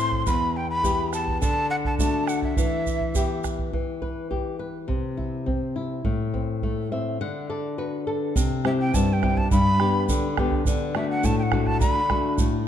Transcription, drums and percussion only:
0.12 bombo low
0.27 bombo low, shaker
0.84 bombo low, shaker
1.13 bombo rim, shaker
1.28 bombo low
1.42 bombo low, shaker
1.85 bombo low
1.99 bombo low, shaker
2.27 bombo rim, shaker
2.42 bombo low
2.57 bombo low, shaker
2.86 bombo low, shaker
3.01 bombo low
3.15 bombo low, shaker
3.44 bombo rim, bombo low, shaker
3.59 bombo low
3.73 bombo low
4.02 bombo low
4.32 bombo low
4.89 bombo low
5.19 bombo low
5.47 bombo low
6.04 bombo low
6.34 bombo low
6.62 bombo low
8.36 bombo low, shaker
8.65 bombo rim
8.94 bombo low, shaker
9.23 bombo rim, bombo low
9.37 bombo low
9.51 bombo low, shaker
9.80 bombo rim
10.09 bombo low, shaker
10.37 bombo rim, bombo low
10.52 bombo low
10.65 bombo low, shaker
10.95 bombo rim
11.24 bombo low, shaker
11.52 bombo rim, bombo low
11.66 bombo low
11.81 bombo low, shaker
12.10 bombo rim, bombo low
12.38 bombo low, shaker

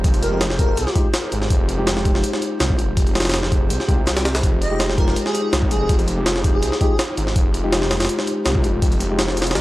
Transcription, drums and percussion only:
0.04 kick, closed hi-hat
0.14 closed hi-hat
0.23 closed hi-hat
0.41 snare, closed hi-hat
0.50 snare
0.59 kick, closed hi-hat
0.77 closed hi-hat
0.87 snare
0.96 kick, closed hi-hat
1.14 snare, closed hi-hat
1.32 closed hi-hat
1.42 snare
1.50 kick, closed hi-hat
1.69 closed hi-hat
1.87 snare, closed hi-hat
1.97 snare
2.05 kick, closed hi-hat
2.15 snare
2.24 closed hi-hat
2.33 snare
2.42 closed hi-hat
2.60 snare, closed hi-hat
2.70 kick
2.79 closed hi-hat
2.97 kick, closed hi-hat
3.07 closed hi-hat
3.15 snare, closed hi-hat
3.20 snare, closed hi-hat
3.25 snare, closed hi-hat
3.29 snare, closed hi-hat
3.34 snare, closed hi-hat
3.43 snare
3.52 kick, closed hi-hat
3.70 closed hi-hat
3.80 snare
3.88 kick, closed hi-hat
4.07 snare, closed hi-hat
4.17 snare, closed hi-hat
4.25 snare, closed hi-hat
4.35 snare, closed hi-hat
4.43 kick, closed hi-hat
4.62 closed hi-hat
4.80 snare, closed hi-hat
4.90 snare
4.98 kick, closed hi-hat
5.08 snare
5.16 closed hi-hat
5.26 snare
5.35 closed hi-hat
5.53 snare, closed hi-hat
5.62 kick
5.71 closed hi-hat
5.89 kick, closed hi-hat
5.99 closed hi-hat
6.08 closed hi-hat
6.26 snare, closed hi-hat
6.36 snare
6.44 kick, closed hi-hat
6.63 closed hi-hat
6.72 snare
6.81 kick, closed hi-hat
6.99 snare, closed hi-hat
7.17 closed hi-hat
7.27 snare
7.36 kick, closed hi-hat
7.54 closed hi-hat
7.72 snare, closed hi-hat
7.82 snare
7.91 snare, closed hi-hat
8.00 snare, closed hi-hat
8.05 snare, closed hi-hat
8.09 closed hi-hat
8.19 snare
8.27 closed hi-hat
8.46 snare, closed hi-hat
8.55 kick
8.64 closed hi-hat
8.82 kick, closed hi-hat
8.92 closed hi-hat
9.00 closed hi-hat
9.19 snare, closed hi-hat
9.28 snare
9.37 closed hi-hat
9.42 snare, closed hi-hat
9.47 closed hi-hat
9.51 snare, closed hi-hat
9.55 snare, closed hi-hat

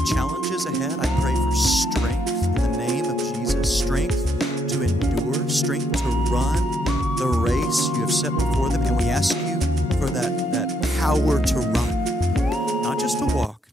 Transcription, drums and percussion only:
0.12 kick, shaker
0.29 shaker
0.43 shaker
0.59 shaker
0.74 shaker
0.90 shaker
1.04 snare, shaker
1.20 shaker
1.35 shaker
1.51 shaker
1.65 kick, shaker
1.81 shaker
1.96 snare, shaker
2.10 kick, shaker
2.27 shaker
2.42 shaker
2.56 kick, shaker
2.73 shaker
2.88 shaker
3.04 shaker
3.19 shaker
3.34 shaker
3.49 shaker
3.64 kick, shaker
3.80 shaker
3.96 shaker
4.10 kick, shaker
4.27 shaker
4.41 snare, shaker
4.57 shaker
4.72 shaker
4.88 shaker
5.02 kick, shaker
5.17 high bongo, shaker
5.34 shaker
5.49 shaker
5.64 shaker
5.79 shaker
5.94 snare, shaker
6.11 shaker
6.26 shaker
6.40 high bongo, shaker
6.54 kick, shaker
6.72 shaker
6.86 snare, shaker
7.01 kick, shaker
7.17 shaker
7.33 shaker
7.47 kick, shaker
7.62 high bongo, shaker
7.78 shaker
7.94 shaker
8.09 shaker
8.24 shaker
8.39 shaker
8.54 kick, shaker
8.70 shaker
8.84 high bongo, shaker
8.99 kick, shaker
9.16 shaker
9.30 snare, shaker
9.46 shaker
9.61 shaker
9.77 shaker
9.91 kick, shaker
10.07 high bongo, shaker
10.23 shaker
10.38 shaker
10.53 shaker
10.69 shaker
10.83 snare, shaker
10.99 shaker
11.15 shaker
11.28 high bongo, shaker
11.44 kick, shaker
11.61 shaker
11.75 snare, shaker
11.90 kick, shaker
12.06 shaker
12.22 shaker
12.36 kick, shaker
12.52 high bongo, shaker
12.68 shaker
12.83 shaker
12.99 shaker
13.14 shaker
13.29 shaker

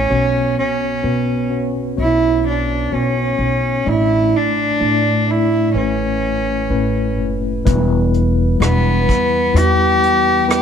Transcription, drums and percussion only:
7.66 kick, closed hi-hat
8.14 closed hi-hat
8.61 cross-stick, closed hi-hat
9.09 kick, closed hi-hat
9.56 closed hi-hat
10.03 closed hi-hat
10.50 cross-stick, closed hi-hat

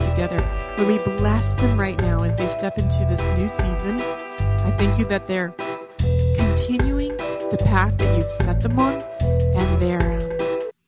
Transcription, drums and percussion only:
0.19 closed hi-hat
0.38 kick, cross-stick, closed hi-hat
0.59 closed hi-hat
0.78 closed hi-hat
0.99 closed hi-hat
1.18 closed hi-hat
1.38 closed hi-hat
1.58 closed hi-hat
1.80 closed hi-hat
1.98 kick, cross-stick, closed hi-hat
2.19 closed hi-hat
2.38 closed hi-hat
2.59 closed hi-hat
2.79 closed hi-hat
2.99 closed hi-hat
3.18 closed hi-hat
3.40 closed hi-hat
3.59 kick, cross-stick, closed hi-hat
3.79 closed hi-hat
3.98 closed hi-hat
4.19 closed hi-hat
4.38 closed hi-hat
4.58 closed hi-hat
4.79 cross-stick, closed hi-hat
5.00 closed hi-hat
5.99 closed hi-hat, crash
6.19 closed hi-hat
6.39 closed hi-hat
6.60 closed hi-hat
6.79 kick, cross-stick, closed hi-hat
7.00 closed hi-hat
7.19 closed hi-hat
7.40 closed hi-hat
7.59 closed hi-hat
7.79 closed hi-hat
7.99 closed hi-hat
8.21 closed hi-hat
8.40 kick, cross-stick, closed hi-hat
8.61 closed hi-hat
8.79 closed hi-hat
9.00 closed hi-hat
9.20 closed hi-hat
9.40 closed hi-hat
9.60 closed hi-hat
9.81 closed hi-hat
10.00 kick, cross-stick, closed hi-hat
10.20 closed hi-hat
10.39 closed hi-hat
10.61 closed hi-hat

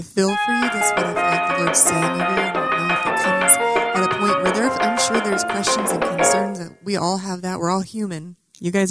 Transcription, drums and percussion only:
0.62 high bongo, high conga, high timbale, claves
0.80 high conga
0.97 high bongo, high conga, high timbale, low timbale, claves
1.32 high bongo, high conga, high timbale
1.50 high conga, high timbale
1.67 high bongo, low bongo, high conga, high timbale, low timbale, claves
1.85 high conga
2.02 high bongo, high conga, high timbale
2.20 high bongo, high conga, high timbale
2.37 high bongo, high conga, high timbale, low timbale, claves
2.54 high bongo, high conga
2.72 high bongo, high conga, high timbale
2.89 high bongo, high conga, high timbale, claves
3.07 high bongo, low bongo, high conga, low timbale
3.24 high conga, high timbale
3.41 high bongo, high conga, high timbale, claves
3.59 high conga
3.75 high bongo, high conga, high timbale, low timbale, claves
4.11 high bongo, high conga, high timbale
4.28 high conga, high timbale
4.46 high bongo, low bongo, high conga, high timbale, low timbale, claves
4.63 high conga
4.80 high bongo, high conga, high timbale
4.97 high bongo, high conga, high timbale
5.14 high bongo, high conga, high timbale, low timbale, claves
5.32 high bongo, high conga
5.49 high bongo, high conga, high timbale
5.67 high bongo, high conga, high timbale, claves
5.78 high bongo, high conga
5.85 low timbale
5.90 low bongo, low conga
6.02 low bongo, low conga, high timbale
6.18 low bongo, low conga, low timbale, claves

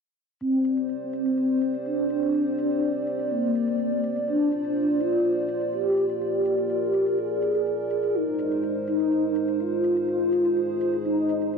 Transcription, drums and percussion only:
0.40 shaker
0.64 shaker
0.77 shaker
0.89 shaker
1.13 shaker
1.25 shaker
1.37 shaker
1.61 shaker
1.74 shaker
1.85 shaker
2.10 shaker
2.22 shaker
2.34 shaker
2.58 shaker
2.70 shaker
2.82 shaker
3.07 shaker
3.19 shaker
3.31 shaker
3.55 shaker
3.67 shaker
3.79 shaker
4.03 shaker
4.16 shaker
4.27 shaker
4.52 shaker
4.64 shaker
4.76 shaker
5.00 shaker
5.12 shaker
5.24 shaker
5.48 shaker
5.61 shaker
5.73 shaker
5.97 shaker
6.09 shaker
6.21 shaker
6.45 shaker
6.58 shaker
6.69 shaker
6.94 shaker
7.06 shaker
7.18 shaker
7.42 shaker
7.54 shaker
7.66 shaker
7.90 shaker
8.03 shaker
8.15 shaker
8.39 shaker
8.51 shaker
8.63 shaker
8.87 shaker
9.00 shaker
9.11 shaker
9.36 shaker
9.48 shaker
9.60 shaker
9.84 shaker
9.96 shaker
10.08 shaker
10.32 shaker
10.45 shaker
10.56 shaker
10.81 shaker
10.93 shaker
11.05 shaker
11.29 shaker
11.41 shaker
11.53 shaker

